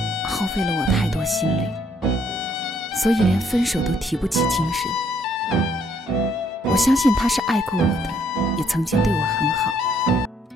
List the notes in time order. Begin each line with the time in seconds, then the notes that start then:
Already playing: F#5
0.58 G5
0.87 A1 F#3 A3 C4 F#4 F#5
1.17 E5
1.45 A1 F#3 A3 C4 F#4
2.03 B1 B2 F#3 B3 D#4 F#4 F#5
2.92 G5
3.18 F#1 B2 F#3 B3 D#4 F#4 F#5
3.76 B1 B2 F#3 B3 D#4 F#4
4.07 A1
4.35 B1 B2 E3 B3 E4 F#4 B4 B5
4.65 B5
5.24 A5
5.50 E2 B2 E3 G3 B3 F#4 G5
5.81 F#5
6.08 B1 B2 E3 G3 B3 F#4 E5
6.64 D#2 D#3 B3 D#4 F#4 B5
6.95 B5
7.52 A5
7.78 E2 B2 E3 G3 B3 E4 G5
8.09 B5
8.35 B1 B2 E3 G3 B3 E4
8.92 A1 E3 B3 C4 E4 A5
9.79 B5
10.06 B1 B2 F#3 B3 D#4 F#4 A5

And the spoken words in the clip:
耗费了我太多心力，所以连分手都提不起精神。我相信他是爱过我的，也曾经对我很好。